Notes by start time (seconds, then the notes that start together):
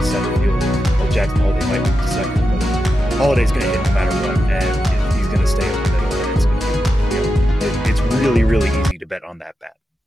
Already playing: B1 D#3 F#3 B3 F#4 B4 C#6
0.11 B2 F#3 B3 D#4 D#5, open hi-hat, shaker
0.24 G#4, closed hi-hat, high woodblock, shaker
0.36 B1 B2 F#3 B3 D#4 B4 C#5, kick, closed hi-hat, shaker
0.49 B3
0.61 B2 F#3 B3 D#4 G#4 B4, open hi-hat, shaker
0.74 B3, closed hi-hat, high bongo, high conga, shaker
0.86 B3 B4, kick, clap, closed hi-hat, shaker
0.99 B2 F#3 B3 D#4 F#4 B4
1.11 B2 F#3 B3 D#4 B4 D#5, kick, open hi-hat, high bongo, low conga, shaker
1.24 B3, closed hi-hat, high conga, shaker
1.36 B2 F#3 B3 D#4 B4, kick, closed hi-hat, shaker
1.49 B3
1.61 B2 F#3 B3 D#4 B4, open hi-hat, low conga, shaker
1.74 C#4, closed hi-hat, shaker
1.86 F5, kick, clap, closed hi-hat, shaker
1.99 B2 F#3 B3 D#4 B4, high woodblock, shaker
2.11 A#2 F#3 B3 D#4 D#5, open hi-hat, high conga, shaker
2.24 closed hi-hat, high woodblock, shaker
2.36 A#1 A#2 C#3 G#3 C#4 F#4 A#4 F#5, kick, closed hi-hat, shaker
2.49 F#3
2.61 A#2 F#3 G#3 C#4 F#4 A#4, open hi-hat, shaker
2.74 F#4, closed hi-hat, high bongo, high conga, shaker
2.86 F#3 D#5, kick, clap, closed hi-hat, shaker
2.99 A#2 F#3 G#3 C#4 F#4 A#4
3.11 A#2 G#3 C#4 F4 F#4 A#4, open hi-hat, high bongo, shaker
3.24 F#3, closed hi-hat, high conga, shaker
3.36 A#2 F#3 G#3 C#4 F#4 A#4 C#5, kick, closed hi-hat, shaker
3.49 D#4, high conga, low conga
3.61 A#2 F#3 G#3 C#4 F#4 A#4, open hi-hat, shaker
3.74 F#3, closed hi-hat, low conga, shaker
3.85 C#4 F5, kick, clap, closed hi-hat, shaker
3.99 A#2 F#3 G#3 C#4 F#4 A#4, high conga, high woodblock, shaker
4.11 A#2 F#3 G#3 C#4 F#4 D#5, open hi-hat, shaker
4.24 F#4, closed hi-hat, high woodblock, shaker
4.36 A#1 A#2 F#3 G#3 C#4 F#4 A#4 F#5, kick, closed hi-hat, shaker
4.49 F#3
4.61 A#2 G#3 C#4 F#4 A#4, open hi-hat, shaker
4.74 F#3, closed hi-hat, high bongo, high conga, shaker
4.85 F#3 D#5, kick, clap, closed hi-hat, shaker
4.99 A#2 G#3 C#4 F#4 A#4
5.10 A#2 F#3 G#3 C#4 F#4 A#4, kick, open hi-hat, high bongo, low conga, shaker
5.24 F#3, closed hi-hat, high conga, shaker
5.36 A#2 G#3 C#4 F#4 G#4 A#4 C#5, kick, closed hi-hat, shaker
5.49 F#3
5.61 A#2 F#3 G#3 C#4 F#4 A#4, open hi-hat, low conga, shaker
5.74 F#4, closed hi-hat, shaker
5.86 kick, clap, closed hi-hat, shaker
5.99 A#2 G#3 C#4 F#4 A#4, high woodblock, shaker
6.11 G#2 G#3 C#4 F#4 D#5, open hi-hat, high conga, shaker
6.24 closed hi-hat, high woodblock, shaker
6.36 G#1 G#2 D#3 G#3 B3 D#4 G#4 B4, kick, closed hi-hat, shaker
6.49 G#3
6.61 G#2 G#3 B3 D#4 B4, open hi-hat, shaker
6.74 G#4, closed hi-hat, high bongo, high conga, shaker
6.86 G#3 A#4, kick, clap, closed hi-hat, shaker
6.99 G#2 G#3 B3 D#4 B4
7.11 G#2 G#3 B3 D#4 F#4 G#4 B4, open hi-hat, high bongo, shaker
7.24 G#3, closed hi-hat, high conga, shaker
7.36 G#2 G#3 B3 D#4 B4, kick, closed hi-hat, shaker
7.48 F4, high conga, low conga
7.61 G#2 G#3 B3 D#4 B4, open hi-hat, shaker
7.74 G#3, closed hi-hat, low conga, shaker
7.86 D#4, kick, clap, closed hi-hat, shaker
7.98 G#2 G#3 B3 D#4 B4, high conga, high woodblock, shaker
8.11 C#3 G#3 B3 D#4 D#5, open hi-hat, shaker
8.24 G#4, closed hi-hat, high woodblock, shaker
8.36 C#2 C#3 F3 G#3 C#4 F4 C#5, kick, closed hi-hat, shaker
8.49 C#4, shaker
8.61 C#3 G#3 C#4 F4 G#4 C#5, open hi-hat, shaker
8.73 C#4, closed hi-hat, high bongo, high conga, shaker
8.85 C#4, kick, clap, closed hi-hat, shaker